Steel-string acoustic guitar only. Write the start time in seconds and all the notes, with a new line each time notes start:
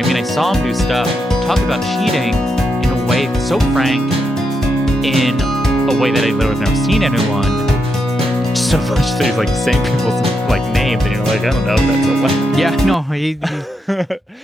Already playing: B2 B3
0.03 F#3
0.29 D#4
0.54 B2
0.79 B3
1.05 F#3
1.30 B4
1.56 B2
1.82 B3
2.07 F#3
2.32 D#4
2.58 B2
2.83 B3
3.09 F#3
3.34 B4
3.61 C#3
3.86 D#4
4.11 G#3
4.37 F4
4.63 C#3
4.88 D#4
5.14 G#3
5.39 G#4
5.65 C#3
5.90 D#4
6.16 G#3
6.41 F4
6.66 C#3
6.92 D#4
7.18 G#3
7.43 G#4
7.68 B2
7.94 B3
8.19 F#3
8.44 D#4
8.71 B2
8.96 B3
9.21 F#3
9.47 B4
9.73 B2
9.99 B3
10.24 F#3
10.50 D#4
10.75 B2
11.01 B3
11.26 F#3
11.52 B4
11.77 C#3
12.03 D#4
12.29 G#3
12.54 F4
12.79 C#3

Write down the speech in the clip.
I mean, I saw him do stuff talk about cheating in a way so frank, in a way that I literally have never seen anyone. So much that he's like saying people's like names, and you're like, I don't know if that's a laugh. Yeah, no, he, he